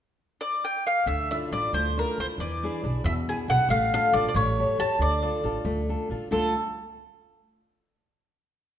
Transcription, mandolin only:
0.41 D5
0.65 G5
0.87 F5
1.07 E5
1.31 E5
1.53 D5
1.74 C5
1.99 A#4
2.20 C5
2.40 D5
3.06 E5
3.29 G#5
3.50 F#5
3.70 F5
3.94 F5
4.13 D5
4.29 D5
4.36 C#5
4.80 A5
5.02 D5
6.32 A4

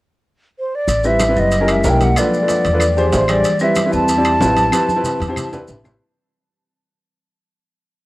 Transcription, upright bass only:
0.88 A1
1.36 F#1
1.85 B1
2.65 E2
3.13 A1
3.93 E2
4.40 A1
5.20 E2
5.69 A1

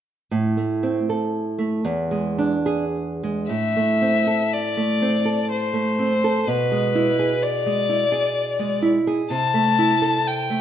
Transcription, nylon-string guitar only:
0.31 A2
0.57 A3
0.83 C4
1.09 A4
1.59 A3
1.85 E2
2.11 G#3
2.38 D4
2.66 G#4
3.23 G#3
3.49 A2
3.77 A3
4.02 C4
4.27 A4
4.77 A3
5.02 C4
5.25 A4
5.74 A3
5.99 C4
6.24 A4
6.47 B2
6.72 G#3
6.95 E4
7.19 G#4
7.66 G#3
7.89 E4
8.12 G#4
8.59 G#3
8.82 E4
9.07 G#4
9.30 C3
9.54 A3
9.79 E4
10.02 A4
10.50 A3

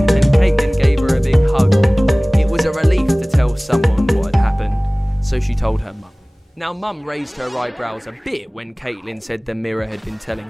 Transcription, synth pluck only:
0.09 G4
0.23 D3
0.34 G3
0.84 G4
0.97 C4
1.09 G4
1.34 D3
1.72 G4
1.84 G3
1.98 C4
2.09 G4
2.34 G3
2.84 G4
2.98 C4
3.09 G4
3.34 D3
3.73 G4
3.84 G3
3.98 C4
4.09 G4
4.34 G3

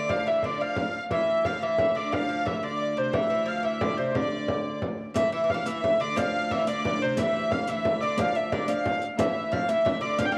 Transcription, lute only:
Already playing: D3
0.09 F3
0.27 E3
0.44 D3
0.61 F3
1.11 E3
1.46 F3
1.59 E3 F3
1.79 E3
1.95 D3
2.12 F3
2.29 F3
2.45 E3
2.63 D3
2.97 C3
3.13 E3
3.30 E3
3.46 F3
3.63 E3
3.81 D3
3.98 C3
4.15 D3
5.14 E3
5.32 E3
5.44 E3
5.54 E3
5.66 E3
5.84 E3
6.00 D3
6.16 F3
6.51 E3
6.68 D3
6.85 D3
7.02 C3
7.18 E3
7.68 E3
8.03 D3
8.19 F3
8.52 D3
8.69 F3
9.20 E3
9.52 F3
9.68 E3
9.85 E3
10.01 D3
10.18 F3
10.32 F3

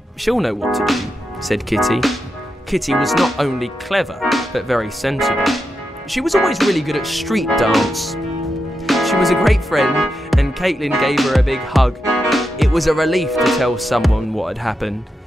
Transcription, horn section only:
0.62 G#3 B3 D#4 F#4 G#4
0.78 G#3 B3 D#4 F#4 G#4
1.75 G#3 B3 D#4 F#4 G#4
2.90 G#3 B3 D#4 F#4 G#4
3.07 A#3 B3 D#4 F#4 A#4
4.21 A#3 B3 D#4 F#4 A#4
5.19 G#3 A#3 C#4 E4 G#4
5.36 G#3 A#3 C#4 E4 G#4
6.33 G#3 A#3 C#4 E4 G#4
7.47 G#3 A#3 C#4 E4 G#4
7.64 A#3 C#4 E4 A#4
8.90 G#3 A#3 C#4 E4 G#4
9.07 G#3 A#3 C#4 E4 G#4
9.76 G#3 B3 D#4 F#4 G#4
9.93 G#3 B3 D#4 F#4 G#4
10.90 G#3 B3 D#4 F#4 G#4
12.05 G#3 B3 D#4 F#4 G#4
12.21 A#3 B3 D#4 F#4 A#4
13.36 A#3 B3 D#4 F#4 A#4

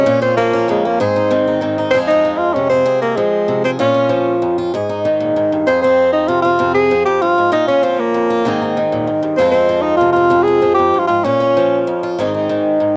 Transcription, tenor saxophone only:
Already playing: C#4
0.22 C4
0.37 A#3
0.70 G#3
0.86 A#3
1.00 C4
1.91 C4
2.07 D#4
2.38 F4
2.54 C#4
2.70 C4
3.02 A#3
3.17 G#3
3.65 C4
3.80 C#4
5.67 C4
5.82 C4
6.13 D#4
6.28 F4
6.42 F4
6.74 G#4
7.05 G4
7.22 F4
7.53 D#4
7.68 C#4
7.84 C4
8.00 A#3
9.37 C4
9.51 C4
9.82 D#4
9.97 F4
10.13 F4
10.43 G#4
10.75 G4
10.99 F4
11.07 F4
11.24 C#4

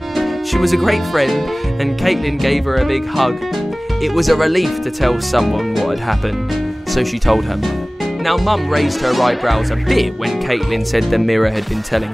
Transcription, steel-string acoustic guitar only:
0.15 F#3 A#3 C#4 D#4
0.90 F3 A3 C4 D#4
1.27 F3 A3 C4 D#4
2.00 F3 G#3 A#3 C#4
2.39 F3 G#3 A#3 C#4
3.14 D#3 F#3 A#3 D#4
3.51 D#3 F#3 A#3 D#4
4.26 G#3 A#3 B3 D#4
4.62 G#3 A#3 B3 D#4
5.38 F3 G#3 C#4 D#4
5.74 F3 G#3 C#4 D#4
6.49 F#3 G#3 C4 D#4
6.88 F#3 G#3 C4 D#4
7.63 F3 G#3 C#4 D#4
8.00 F3 G#3 C#4 D#4
8.75 F#3 A#3 C#4 E4
9.12 F#3 A#3 C#4 E4
9.87 F#3 B3 D#4 F#4
10.24 F#3 B3 D#4 F#4
11.01 F3 A#3 D4 F4

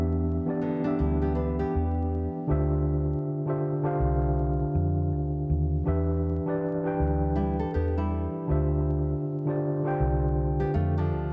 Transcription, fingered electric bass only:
Already playing: E2
1.00 D2
1.75 E2
2.50 D2
4.00 C2
4.75 F2
5.12 D2
5.50 D#2
5.87 E2
7.00 D2
7.75 E2
8.50 D2
10.00 C2
10.75 F2
11.12 D2

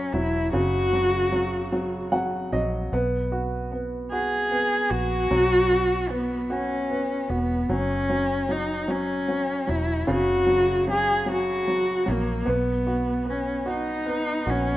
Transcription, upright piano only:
Already playing: F#3
0.14 F#3
0.53 C#3
0.93 F#3
1.32 F#3
1.72 F#3
2.12 F#3 F#5
2.52 F#3 D#5
2.93 B3
3.32 F#4
3.72 B3
4.12 F#4
4.51 B3
4.91 F#4
5.31 F#3
5.71 F#4
6.10 B3
6.50 F#4
6.90 B3
7.30 F#4
7.70 F#3
8.10 F#3
8.49 F#3
8.88 F#3
9.28 F#3
9.67 F#3
10.07 C#3
10.47 F#3
10.87 F#3
11.26 F#3
11.68 F#3
12.06 F#3
12.46 B3
12.87 F#4
13.25 B3
13.66 F#4
14.06 B3
14.46 F#4

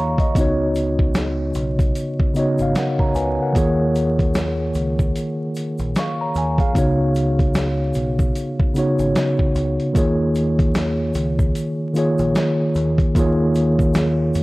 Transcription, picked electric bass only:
Already playing: D#2
0.35 C#2
1.55 B1
2.60 G#1
3.15 C#2
3.55 D#2
4.75 C#2
5.79 A#1
6.35 D#2
6.75 C#2
7.95 B1
8.99 G#1
9.55 C#2
9.95 D#2
11.15 C#2
12.19 A#1
12.76 D#2
13.15 D#2
14.35 F2

